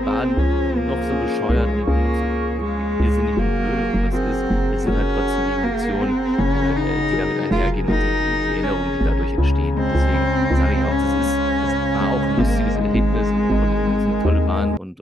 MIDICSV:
0, 0, Header, 1, 5, 480
1, 0, Start_track
1, 0, Key_signature, -5, "major"
1, 0, Tempo, 750000
1, 245, Time_signature, 4, 2, 24, 8
1, 9453, End_track
2, 0, Start_track
2, 0, Title_t, "Ambient pad"
2, 0, Program_c, 0, 92
2, 0, Note_on_c, 0, 68, 73
2, 0, Note_on_c, 0, 72, 58
2, 0, Note_on_c, 0, 82, 77
2, 221, Note_off_c, 0, 72, 0
2, 222, Note_off_c, 0, 82, 0
2, 244, Note_on_c, 0, 85, 72
2, 245, Note_on_c, 0, 77, 61
2, 2146, Note_off_c, 0, 77, 0
2, 2146, Note_off_c, 0, 85, 0
2, 2172, Note_on_c, 0, 78, 65
2, 2172, Note_on_c, 0, 82, 73
2, 4070, Note_off_c, 0, 78, 0
2, 4092, Note_on_c, 0, 80, 64
2, 5975, Note_off_c, 0, 68, 0
2, 5983, Note_off_c, 0, 82, 0
2, 5989, Note_off_c, 0, 80, 0
2, 6005, Note_on_c, 0, 77, 71
2, 6008, Note_on_c, 0, 72, 70
2, 6009, Note_on_c, 0, 49, 78
2, 7906, Note_off_c, 0, 77, 0
2, 7907, Note_off_c, 0, 72, 0
2, 7908, Note_off_c, 0, 49, 0
2, 7921, Note_on_c, 0, 80, 76
2, 7923, Note_on_c, 0, 70, 69
2, 7929, Note_on_c, 0, 60, 76
2, 9453, Note_off_c, 0, 60, 0
2, 9453, Note_off_c, 0, 70, 0
2, 9453, Note_off_c, 0, 80, 0
2, 9453, End_track
3, 0, Start_track
3, 0, Title_t, "Grand piano"
3, 0, Program_c, 1, 0
3, 0, Control_c, 1, 64, 127
3, 0, Note_on_c, 1, 56, 42
3, 0, Note_on_c, 1, 68, 41
3, 0, Note_on_c, 1, 70, 37
3, 0, Note_on_c, 1, 72, 44
3, 218, Note_off_c, 1, 56, 0
3, 238, Note_on_c, 1, 53, 54
3, 253, Control_c, 1, 64, 0
3, 255, Note_off_c, 1, 68, 0
3, 255, Note_off_c, 1, 70, 0
3, 256, Note_off_c, 1, 72, 0
3, 348, Control_c, 1, 64, 127
3, 712, Note_on_c, 1, 61, 38
3, 714, Note_on_c, 1, 65, 37
3, 718, Note_on_c, 1, 68, 45
3, 1184, Note_off_c, 1, 61, 0
3, 1185, Note_off_c, 1, 65, 0
3, 1187, Note_off_c, 1, 68, 0
3, 1197, Note_on_c, 1, 61, 40
3, 1200, Note_on_c, 1, 65, 39
3, 1205, Note_on_c, 1, 68, 51
3, 1667, Note_off_c, 1, 61, 0
3, 1668, Note_off_c, 1, 65, 0
3, 1671, Note_off_c, 1, 68, 0
3, 2136, Note_off_c, 1, 53, 0
3, 2157, Note_on_c, 1, 54, 48
3, 2174, Control_c, 1, 64, 0
3, 2273, Control_c, 1, 64, 127
3, 2642, Note_on_c, 1, 66, 37
3, 2645, Note_on_c, 1, 68, 41
3, 2647, Note_on_c, 1, 70, 45
3, 3108, Note_off_c, 1, 66, 0
3, 3111, Note_off_c, 1, 68, 0
3, 3112, Note_off_c, 1, 70, 0
3, 3117, Note_on_c, 1, 66, 47
3, 3121, Note_on_c, 1, 68, 39
3, 3126, Note_on_c, 1, 70, 49
3, 3587, Note_off_c, 1, 66, 0
3, 3589, Note_off_c, 1, 68, 0
3, 3591, Note_off_c, 1, 70, 0
3, 4056, Note_off_c, 1, 54, 0
3, 4087, Note_on_c, 1, 49, 58
3, 4562, Note_on_c, 1, 54, 44
3, 4564, Note_on_c, 1, 68, 43
3, 4568, Note_on_c, 1, 70, 43
3, 5029, Note_off_c, 1, 54, 0
3, 5030, Note_off_c, 1, 68, 0
3, 5032, Note_off_c, 1, 70, 0
3, 5044, Note_on_c, 1, 66, 39
3, 5045, Note_on_c, 1, 68, 39
3, 5050, Note_on_c, 1, 70, 47
3, 5510, Note_off_c, 1, 66, 0
3, 5511, Note_off_c, 1, 68, 0
3, 5513, Note_off_c, 1, 70, 0
3, 5980, Note_off_c, 1, 49, 0
3, 6007, Note_on_c, 1, 49, 55
3, 6013, Control_c, 1, 64, 0
3, 6144, Control_c, 1, 64, 127
3, 6250, Note_on_c, 1, 56, 55
3, 6478, Note_off_c, 1, 49, 0
3, 6487, Note_on_c, 1, 49, 54
3, 6717, Note_off_c, 1, 56, 0
3, 6726, Note_on_c, 1, 56, 52
3, 6952, Note_off_c, 1, 49, 0
3, 6962, Note_on_c, 1, 49, 55
3, 7193, Note_off_c, 1, 56, 0
3, 7203, Note_on_c, 1, 56, 50
3, 7429, Note_off_c, 1, 49, 0
3, 7438, Note_on_c, 1, 49, 46
3, 7671, Note_off_c, 1, 56, 0
3, 7681, Note_on_c, 1, 56, 53
3, 7907, Note_off_c, 1, 49, 0
3, 7912, Note_off_c, 1, 56, 0
3, 7921, Note_on_c, 1, 56, 61
3, 7932, Control_c, 1, 64, 0
3, 8064, Control_c, 1, 64, 127
3, 8161, Note_on_c, 1, 63, 57
3, 8392, Note_off_c, 1, 56, 0
3, 8401, Note_on_c, 1, 56, 58
3, 8638, Note_off_c, 1, 63, 0
3, 8647, Note_on_c, 1, 63, 55
3, 8870, Note_off_c, 1, 56, 0
3, 8879, Note_on_c, 1, 56, 58
3, 9111, Note_off_c, 1, 63, 0
3, 9120, Note_on_c, 1, 63, 55
3, 9348, Note_off_c, 1, 56, 0
3, 9357, Note_on_c, 1, 56, 55
3, 9453, Note_off_c, 1, 56, 0
3, 9453, Note_off_c, 1, 63, 0
3, 9453, End_track
4, 0, Start_track
4, 0, Title_t, "Cello"
4, 0, Program_c, 2, 42
4, 11, Note_on_c, 2, 60, 76
4, 248, Note_on_c, 2, 61, 74
4, 258, Note_off_c, 2, 60, 0
4, 485, Note_on_c, 2, 58, 70
4, 494, Note_off_c, 2, 61, 0
4, 961, Note_on_c, 2, 56, 77
4, 971, Note_off_c, 2, 58, 0
4, 1200, Note_off_c, 2, 56, 0
4, 1204, Note_on_c, 2, 58, 79
4, 1659, Note_off_c, 2, 58, 0
4, 1686, Note_on_c, 2, 56, 78
4, 2165, Note_on_c, 2, 58, 89
4, 2175, Note_off_c, 2, 56, 0
4, 2642, Note_off_c, 2, 58, 0
4, 2646, Note_on_c, 2, 60, 77
4, 3100, Note_off_c, 2, 60, 0
4, 3123, Note_on_c, 2, 61, 97
4, 3606, Note_on_c, 2, 58, 86
4, 3616, Note_off_c, 2, 61, 0
4, 3847, Note_on_c, 2, 60, 81
4, 3857, Note_off_c, 2, 58, 0
4, 4088, Note_on_c, 2, 61, 96
4, 4098, Note_off_c, 2, 60, 0
4, 4329, Note_on_c, 2, 63, 94
4, 4339, Note_off_c, 2, 61, 0
4, 4804, Note_off_c, 2, 63, 0
4, 4808, Note_on_c, 2, 65, 87
4, 4916, Note_off_c, 2, 65, 0
4, 5042, Note_on_c, 2, 63, 100
4, 5526, Note_on_c, 2, 61, 84
4, 5535, Note_off_c, 2, 63, 0
4, 5886, Note_off_c, 2, 61, 0
4, 6260, Note_on_c, 2, 60, 100
4, 6978, Note_on_c, 2, 61, 99
4, 6988, Note_off_c, 2, 60, 0
4, 7929, Note_on_c, 2, 58, 97
4, 7938, Note_off_c, 2, 61, 0
4, 8171, Note_on_c, 2, 56, 91
4, 8181, Note_off_c, 2, 58, 0
4, 9453, Note_off_c, 2, 56, 0
4, 9453, End_track
5, 0, Start_track
5, 0, Title_t, "FM bass"
5, 0, Program_c, 3, 39
5, 0, Note_on_c, 3, 32, 101
5, 218, Note_off_c, 3, 32, 0
5, 238, Note_on_c, 3, 37, 84
5, 816, Note_off_c, 3, 37, 0
5, 956, Note_on_c, 3, 36, 78
5, 1183, Note_off_c, 3, 36, 0
5, 1201, Note_on_c, 3, 37, 103
5, 1897, Note_off_c, 3, 37, 0
5, 1918, Note_on_c, 3, 37, 81
5, 2145, Note_off_c, 3, 37, 0
5, 2156, Note_on_c, 3, 30, 92
5, 2495, Note_off_c, 3, 30, 0
5, 2522, Note_on_c, 3, 30, 95
5, 2859, Note_off_c, 3, 30, 0
5, 2882, Note_on_c, 3, 30, 97
5, 3107, Note_off_c, 3, 30, 0
5, 3122, Note_on_c, 3, 30, 103
5, 4058, Note_off_c, 3, 30, 0
5, 4087, Note_on_c, 3, 30, 102
5, 4661, Note_off_c, 3, 30, 0
5, 4806, Note_on_c, 3, 29, 102
5, 5029, Note_off_c, 3, 29, 0
5, 5045, Note_on_c, 3, 30, 104
5, 5740, Note_off_c, 3, 30, 0
5, 5764, Note_on_c, 3, 32, 88
5, 5988, Note_off_c, 3, 32, 0
5, 6003, Note_on_c, 3, 37, 99
5, 6339, Note_off_c, 3, 37, 0
5, 6366, Note_on_c, 3, 37, 92
5, 6700, Note_off_c, 3, 37, 0
5, 6724, Note_on_c, 3, 37, 106
5, 7899, Note_off_c, 3, 37, 0
5, 7922, Note_on_c, 3, 32, 111
5, 8258, Note_off_c, 3, 32, 0
5, 8284, Note_on_c, 3, 32, 101
5, 8619, Note_off_c, 3, 32, 0
5, 8638, Note_on_c, 3, 32, 105
5, 9096, Note_off_c, 3, 32, 0
5, 9119, Note_on_c, 3, 39, 103
5, 9453, Note_off_c, 3, 39, 0
5, 9453, End_track
0, 0, End_of_file